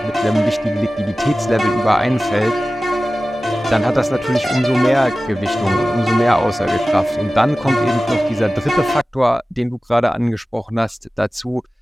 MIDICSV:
0, 0, Header, 1, 3, 480
1, 0, Start_track
1, 0, Tempo, 410678
1, 399, Time_signature, 4, 2, 24, 8
1, 5195, Tempo, 403769
1, 10626, End_track
2, 0, Start_track
2, 0, Title_t, "Sitar"
2, 0, Program_c, 0, 104
2, 0, Note_on_c, 0, 65, 103
2, 42, Note_on_c, 0, 74, 39
2, 168, Note_on_c, 0, 64, 96
2, 189, Note_off_c, 0, 65, 0
2, 259, Note_off_c, 0, 74, 0
2, 273, Note_on_c, 0, 74, 43
2, 403, Note_off_c, 0, 64, 0
2, 408, Note_on_c, 0, 62, 88
2, 500, Note_off_c, 0, 74, 0
2, 523, Note_on_c, 0, 74, 40
2, 746, Note_off_c, 0, 74, 0
2, 767, Note_on_c, 0, 74, 43
2, 870, Note_off_c, 0, 74, 0
2, 884, Note_on_c, 0, 74, 39
2, 982, Note_off_c, 0, 74, 0
2, 996, Note_on_c, 0, 74, 43
2, 1081, Note_off_c, 0, 62, 0
2, 1114, Note_off_c, 0, 74, 0
2, 1128, Note_on_c, 0, 74, 42
2, 1236, Note_off_c, 0, 74, 0
2, 1250, Note_on_c, 0, 74, 43
2, 1378, Note_on_c, 0, 64, 97
2, 1471, Note_off_c, 0, 74, 0
2, 1614, Note_on_c, 0, 74, 41
2, 1716, Note_off_c, 0, 74, 0
2, 1730, Note_on_c, 0, 74, 44
2, 1819, Note_off_c, 0, 64, 0
2, 1856, Note_on_c, 0, 65, 120
2, 1944, Note_off_c, 0, 74, 0
2, 1958, Note_on_c, 0, 74, 42
2, 2070, Note_off_c, 0, 74, 0
2, 2084, Note_on_c, 0, 74, 41
2, 2189, Note_off_c, 0, 74, 0
2, 2203, Note_on_c, 0, 74, 43
2, 2298, Note_off_c, 0, 65, 0
2, 2330, Note_off_c, 0, 74, 0
2, 2344, Note_on_c, 0, 74, 42
2, 2440, Note_off_c, 0, 74, 0
2, 2454, Note_on_c, 0, 74, 38
2, 2569, Note_on_c, 0, 64, 79
2, 2674, Note_off_c, 0, 74, 0
2, 2743, Note_off_c, 0, 64, 0
2, 2743, Note_on_c, 0, 69, 68
2, 2810, Note_off_c, 0, 69, 0
2, 2816, Note_on_c, 0, 65, 84
2, 2929, Note_on_c, 0, 74, 44
2, 3045, Note_off_c, 0, 74, 0
2, 3059, Note_on_c, 0, 74, 38
2, 3276, Note_off_c, 0, 74, 0
2, 3279, Note_off_c, 0, 65, 0
2, 3293, Note_on_c, 0, 65, 82
2, 3412, Note_on_c, 0, 74, 41
2, 3522, Note_off_c, 0, 74, 0
2, 3536, Note_on_c, 0, 74, 39
2, 3646, Note_off_c, 0, 74, 0
2, 3660, Note_on_c, 0, 74, 46
2, 3754, Note_off_c, 0, 74, 0
2, 3768, Note_on_c, 0, 74, 40
2, 3875, Note_off_c, 0, 74, 0
2, 3889, Note_on_c, 0, 74, 41
2, 3960, Note_off_c, 0, 65, 0
2, 4009, Note_on_c, 0, 64, 78
2, 4104, Note_off_c, 0, 74, 0
2, 4118, Note_on_c, 0, 74, 42
2, 4252, Note_off_c, 0, 64, 0
2, 4257, Note_on_c, 0, 62, 96
2, 4342, Note_off_c, 0, 74, 0
2, 4359, Note_on_c, 0, 74, 38
2, 4464, Note_off_c, 0, 74, 0
2, 4478, Note_on_c, 0, 74, 37
2, 4586, Note_off_c, 0, 74, 0
2, 4600, Note_on_c, 0, 74, 41
2, 4690, Note_off_c, 0, 74, 0
2, 4704, Note_on_c, 0, 74, 40
2, 4823, Note_off_c, 0, 74, 0
2, 4837, Note_on_c, 0, 74, 41
2, 4955, Note_on_c, 0, 69, 88
2, 4986, Note_off_c, 0, 62, 0
2, 5059, Note_off_c, 0, 74, 0
2, 5067, Note_off_c, 0, 69, 0
2, 5082, Note_on_c, 0, 74, 103
2, 5189, Note_on_c, 0, 77, 106
2, 5202, Note_off_c, 0, 74, 0
2, 5220, Note_on_c, 0, 76, 90
2, 5224, Note_off_c, 0, 77, 0
2, 5251, Note_on_c, 0, 77, 110
2, 5253, Note_off_c, 0, 76, 0
2, 5312, Note_on_c, 0, 76, 98
2, 5316, Note_off_c, 0, 77, 0
2, 5419, Note_off_c, 0, 76, 0
2, 5423, Note_on_c, 0, 74, 102
2, 5552, Note_on_c, 0, 65, 100
2, 5555, Note_off_c, 0, 74, 0
2, 5671, Note_on_c, 0, 62, 92
2, 5680, Note_off_c, 0, 65, 0
2, 5786, Note_off_c, 0, 62, 0
2, 5791, Note_on_c, 0, 64, 88
2, 5911, Note_on_c, 0, 65, 89
2, 5920, Note_off_c, 0, 64, 0
2, 6037, Note_off_c, 0, 65, 0
2, 6042, Note_on_c, 0, 69, 81
2, 6154, Note_off_c, 0, 69, 0
2, 6282, Note_on_c, 0, 74, 39
2, 6397, Note_on_c, 0, 64, 92
2, 6507, Note_off_c, 0, 74, 0
2, 6527, Note_on_c, 0, 74, 43
2, 6624, Note_off_c, 0, 64, 0
2, 6644, Note_on_c, 0, 65, 114
2, 6750, Note_off_c, 0, 74, 0
2, 6783, Note_on_c, 0, 74, 43
2, 6878, Note_off_c, 0, 74, 0
2, 6892, Note_on_c, 0, 74, 42
2, 6999, Note_off_c, 0, 74, 0
2, 7014, Note_on_c, 0, 74, 45
2, 7106, Note_off_c, 0, 65, 0
2, 7120, Note_on_c, 0, 65, 108
2, 7234, Note_off_c, 0, 74, 0
2, 7265, Note_on_c, 0, 74, 43
2, 7367, Note_off_c, 0, 74, 0
2, 7381, Note_on_c, 0, 74, 43
2, 7488, Note_off_c, 0, 74, 0
2, 7503, Note_on_c, 0, 74, 46
2, 7612, Note_off_c, 0, 74, 0
2, 7626, Note_on_c, 0, 74, 43
2, 7736, Note_off_c, 0, 74, 0
2, 7750, Note_on_c, 0, 74, 42
2, 7845, Note_on_c, 0, 64, 91
2, 7866, Note_off_c, 0, 65, 0
2, 7963, Note_off_c, 0, 74, 0
2, 7985, Note_on_c, 0, 74, 45
2, 8068, Note_off_c, 0, 64, 0
2, 8073, Note_on_c, 0, 62, 87
2, 8200, Note_off_c, 0, 74, 0
2, 8217, Note_on_c, 0, 74, 38
2, 8312, Note_off_c, 0, 74, 0
2, 8326, Note_on_c, 0, 74, 43
2, 8438, Note_off_c, 0, 74, 0
2, 8452, Note_on_c, 0, 74, 44
2, 8559, Note_off_c, 0, 74, 0
2, 8573, Note_on_c, 0, 74, 43
2, 8679, Note_off_c, 0, 74, 0
2, 8693, Note_on_c, 0, 74, 43
2, 8751, Note_off_c, 0, 62, 0
2, 8794, Note_off_c, 0, 74, 0
2, 8808, Note_on_c, 0, 74, 45
2, 8891, Note_off_c, 0, 74, 0
2, 8905, Note_on_c, 0, 74, 44
2, 9031, Note_on_c, 0, 65, 106
2, 9128, Note_off_c, 0, 74, 0
2, 9142, Note_on_c, 0, 74, 42
2, 9260, Note_off_c, 0, 65, 0
2, 9268, Note_on_c, 0, 64, 101
2, 9375, Note_off_c, 0, 74, 0
2, 9400, Note_on_c, 0, 74, 50
2, 9503, Note_off_c, 0, 64, 0
2, 9508, Note_on_c, 0, 62, 91
2, 9614, Note_off_c, 0, 74, 0
2, 9628, Note_on_c, 0, 74, 41
2, 9737, Note_off_c, 0, 62, 0
2, 9737, Note_off_c, 0, 74, 0
2, 9751, Note_on_c, 0, 74, 40
2, 9846, Note_off_c, 0, 74, 0
2, 9861, Note_on_c, 0, 74, 44
2, 9971, Note_off_c, 0, 74, 0
2, 9985, Note_on_c, 0, 74, 45
2, 10073, Note_off_c, 0, 74, 0
2, 10087, Note_on_c, 0, 74, 43
2, 10234, Note_on_c, 0, 65, 106
2, 10323, Note_off_c, 0, 74, 0
2, 10346, Note_on_c, 0, 74, 45
2, 10470, Note_on_c, 0, 64, 104
2, 10482, Note_off_c, 0, 65, 0
2, 10570, Note_off_c, 0, 74, 0
2, 10584, Note_on_c, 0, 74, 44
2, 10626, Note_off_c, 0, 64, 0
2, 10626, Note_off_c, 0, 74, 0
2, 10626, End_track
3, 0, Start_track
3, 0, Title_t, "Tanpura"
3, 0, Program_c, 1, 104
3, 0, Note_on_c, 1, 38, 68
3, 0, Note_on_c, 1, 45, 67
3, 0, Note_on_c, 1, 50, 65
3, 283, Note_off_c, 1, 50, 0
3, 283, Note_on_c, 1, 50, 67
3, 906, Note_off_c, 1, 38, 0
3, 911, Note_on_c, 1, 38, 64
3, 1525, Note_off_c, 1, 45, 0
3, 1529, Note_on_c, 1, 45, 68
3, 2153, Note_off_c, 1, 50, 0
3, 2153, Note_on_c, 1, 50, 67
3, 2773, Note_off_c, 1, 50, 0
3, 2773, Note_on_c, 1, 50, 68
3, 3386, Note_off_c, 1, 38, 0
3, 3390, Note_on_c, 1, 38, 69
3, 4010, Note_off_c, 1, 45, 0
3, 4015, Note_on_c, 1, 45, 64
3, 4618, Note_off_c, 1, 50, 0
3, 4618, Note_on_c, 1, 50, 60
3, 5232, Note_off_c, 1, 50, 0
3, 5232, Note_on_c, 1, 50, 70
3, 5865, Note_off_c, 1, 38, 0
3, 5870, Note_on_c, 1, 38, 66
3, 6492, Note_off_c, 1, 45, 0
3, 6496, Note_on_c, 1, 45, 70
3, 7113, Note_off_c, 1, 50, 0
3, 7113, Note_on_c, 1, 50, 69
3, 7734, Note_off_c, 1, 50, 0
3, 7734, Note_on_c, 1, 50, 69
3, 8337, Note_off_c, 1, 38, 0
3, 8342, Note_on_c, 1, 38, 69
3, 8958, Note_off_c, 1, 45, 0
3, 8963, Note_on_c, 1, 45, 69
3, 9584, Note_off_c, 1, 50, 0
3, 9584, Note_on_c, 1, 50, 70
3, 10202, Note_off_c, 1, 50, 0
3, 10202, Note_on_c, 1, 50, 74
3, 10626, Note_off_c, 1, 38, 0
3, 10626, Note_off_c, 1, 45, 0
3, 10626, Note_off_c, 1, 50, 0
3, 10626, End_track
0, 0, End_of_file